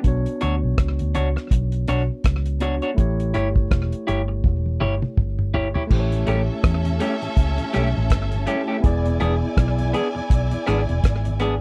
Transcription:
0.01 B1 B3 D4 F#4, kick, closed hi-hat
0.08 C#5
0.26 closed hi-hat
0.41 D2 D4 F#4 C#5, closed hi-hat
0.64 B1
0.78 C#2, kick, cross-stick, closed hi-hat
0.99 D2, closed hi-hat
1.15 C#2 D4 F#4 C#5, closed hi-hat
1.36 muted clean electric guitar stroke, cross-stick
1.51 B1, kick, closed hi-hat
1.72 closed hi-hat
1.88 B1 D4 F#4 C#5, cross-stick, closed hi-hat
2.24 C#2, kick, cross-stick, closed hi-hat
2.46 closed hi-hat
2.59 B3 D4 F#4 C#5, closed hi-hat
2.82 D4 F#4 C#5, closed hi-hat
2.94 A3 E4, kick, closed hi-hat
2.98 A1 G4 C#5
3.20 closed hi-hat
3.34 G1 E4 G4 C#5, closed hi-hat
3.56 kick
3.71 E1, kick, cross-stick, closed hi-hat
3.92 closed hi-hat
4.07 G1 E4 G4 C#5, closed hi-hat
4.28 muted clean electric guitar stroke
4.44 E1, kick, high tom
4.66 high tom
4.80 G1 E4 G4 C#5, mid tom
5.02 mid tom
5.17 G1, kick, mid tom
5.39 mid tom
5.54 E4 G4 C#5, floor tom
5.74 E4 G4 C#5, floor tom
5.87 A3 C#4 E4 A4 E5, kick, crash
5.91 A1 G4 C5
6.00 C#5
6.12 A2 E3, closed hi-hat
6.27 A1 G3 A3 C#4 G4, closed hi-hat
6.48 A2 E3
6.64 E2, kick, cross-stick, closed hi-hat
6.85 A2 E3, closed hi-hat
7.00 G3 A3 C#4 G4, closed hi-hat
7.22 A2 E3, muted clean electric guitar stroke, closed hi-hat
7.37 C#2, kick, closed hi-hat
7.58 A2 E3, closed hi-hat
7.73 B1 G3 A3 C#4 G4, cross-stick, closed hi-hat
7.95 A1 A2 E3
8.10 kick, cross-stick, closed hi-hat
8.32 A2 E3, closed hi-hat
8.46 G3 A3 C#4 E4 G4 E5, closed hi-hat
8.68 A3 C#4 G4
8.80 B3 E4 G#4 D5 G#5, kick, closed hi-hat
8.85 E1 D5
9.06 E2 B2, closed hi-hat
9.20 E1 E3 G#3 B3 D4 G#4, closed hi-hat
9.42 E2 B2
9.57 B1, kick, cross-stick, closed hi-hat
9.79 E2 B2, closed hi-hat
9.93 E3 G#3 B3 D4 G#4, closed hi-hat
10.15 E2 B2, muted clean electric guitar stroke
10.30 B1, kick, closed hi-hat
10.51 E2 B2, closed hi-hat
10.66 G#1 E3 G#3 B3 D4 G#4, cross-stick, closed hi-hat
10.89 E1 E2 B2, closed hi-hat
11.04 G#1, kick, cross-stick, closed hi-hat
11.25 E2 B2, closed hi-hat
11.40 E3 G#3 B3 D4 G#4, closed hi-hat

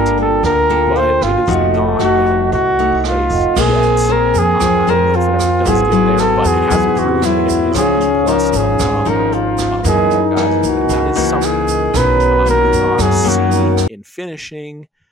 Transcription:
Already playing: G1 G3 A#3 D4 F4 A4 A#4 G5
0.17 A4, closed hi-hat
0.43 D2 D3 A#4, kick, cross-stick, closed hi-hat
0.68 A#3 F4 A4 G5, closed hi-hat
0.95 C5, closed hi-hat
1.21 G1 F4, cross-stick, closed hi-hat
1.47 F1 F3 A3 D#4 F#4 A4 D#5, kick, closed hi-hat
1.51 F#5
1.74 closed hi-hat
1.99 F1 A3 D#4 F#4, cross-stick, closed hi-hat
2.26 closed hi-hat
2.52 C2 C3 F#4, kick, closed hi-hat
2.79 A3 D#4, closed hi-hat
3.04 F4, cross-stick, closed hi-hat
3.29 F1 F4 A4 D#5 F#5, kick, closed hi-hat
3.54 A#1 A#3 C4 G#4 A#4 C5, kick, cross-stick, crash, shaker
3.60 G#4
3.82 closed hi-hat, shaker
4.08 G#4 A#4 C5, closed hi-hat
4.35 F2 G#4, kick, closed hi-hat, shaker
4.60 F2 F3, kick, cross-stick, closed hi-hat, shaker
4.87 F2 G#4 A#4 C5, closed hi-hat, shaker
5.13 F4, closed hi-hat
5.39 kick, cross-stick, closed hi-hat, shaker
5.63 G#1 G#2 F#3 B3 C4 E4 G#4 C6, kick, closed hi-hat, shaker
5.69 G#4 F#5
5.92 F#3 E4, closed hi-hat, shaker
6.18 A4, cross-stick, closed hi-hat, shaker
6.44 E2 G#4, kick, closed hi-hat, shaker
6.70 E2 G#2 F#3 E4, kick, closed hi-hat, shaker
6.95 E2 E4 F#4 G#4 F#5 C6, closed hi-hat, shaker
7.22 F#3 E4, cross-stick, closed hi-hat, shaker
7.49 kick, closed hi-hat, shaker
7.72 C#2 C#3 F3 C#4 D#4 C5, kick, cross-stick, closed hi-hat, shaker
7.76 C#4 G#4 F5
8.00 closed hi-hat, shaker
8.27 F3 D#4 A#4, closed hi-hat, shaker
8.53 G#1 G#4, kick, closed hi-hat, shaker
8.79 G#1 G#2, kick, cross-stick, closed hi-hat, shaker
9.05 G#1 F3 D#4 A#4, closed hi-hat, shaker
9.32 F4, closed hi-hat
9.58 kick, cross-stick, closed hi-hat, shaker
9.83 F#2 E3 A#3 D#4 A#4 D#5 G#5, kick, closed hi-hat, shaker
9.88 G#4
10.11 closed hi-hat, shaker
10.36 E3 A#3 D#4, cross-stick, closed hi-hat
10.63 C#2, kick, closed hi-hat, shaker
10.67 F#4
10.89 C#2 C#3, kick, closed hi-hat, shaker
11.15 C#2 E3 A#3 D#4, closed hi-hat, shaker
11.42 G#4, cross-stick, closed hi-hat, shaker
11.68 kick, closed hi-hat, shaker
11.91 B1 B2 D#3 B3 C#4 D#4 F#4 C#5, kick, cross-stick, closed hi-hat, shaker
11.97 B4 A#5
12.20 closed hi-hat, shaker
12.45 D#3 A#3 C#4, closed hi-hat, shaker
12.50 A#4
12.73 F#2, kick, closed hi-hat, shaker
12.98 F#2 G#4, kick, cross-stick, closed hi-hat, shaker
13.23 F#2 D#3 A#3 C#4, closed hi-hat, shaker
13.28 F#4
13.49 B3 D#4 C#5 A#5, closed hi-hat, shaker
13.77 kick, cross-stick, closed hi-hat, shaker

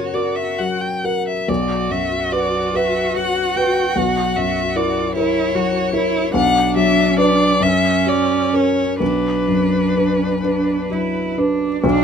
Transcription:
Already playing: F#2 C#3 F#4 A#4 C#5
0.14 F#4 A#4 D5
0.35 E5
0.58 F#3 F#5
0.81 G5
1.04 F#4 A#4 F#5
1.27 E5
1.48 B1 F#4 D5
1.90 F#2 E5
2.32 F#4 B4 D5
2.74 F#4 B4 E5
3.15 F#3 F#5
3.56 F#4 B4 G5
3.96 B1 F#5
4.36 F#2 E5
4.76 E4 A#4 D5
5.15 E4 A#4 C#5
5.55 F#3 F#4
5.93 E4 A#4
6.34 B1 D4 F#5
6.76 F#3 E5
7.17 D4 B4 D5
7.61 F#2 C#4 E5
8.06 F#3 D5
8.53 C#4 A#4 C#5
9.00 B1 D4 B4
9.48 F#2
9.97 D4 B4
10.43 D4 B4
10.90 F#3 E4
11.38 D4 B4
11.82 B1 B2 D4

